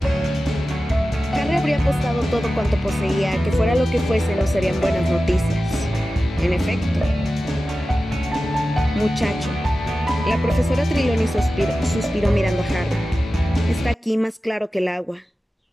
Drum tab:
CC |x---------------|----------------|----------------|----------------|
HH |--xxx-x-x-xxx-x-|x-x-x-x-x-x-x-x-|x-xxx-x-x-xxx-x-|x-x-x-x-x-x-x-x-|
SD |----o-------o---|----o-------o---|----o-------o---|----o-------o---|
BD |o-------o-------|o-------o-------|o-------o-------|o-------o-o-----|

CC |----------------|----------------|----------------|----------------|
HH |x-xxx-x-x-xxx-x-|x-x-x-x-x-x-x-x-|x-xxx-x-x-xxx-x-|x-x-x-x-x-x-x-x-|
SD |----o-------o---|----o-------o---|----o-------o---|----o-------o-o-|
BD |o-------o-------|o-------o-------|o-------o-------|o-------o-o-----|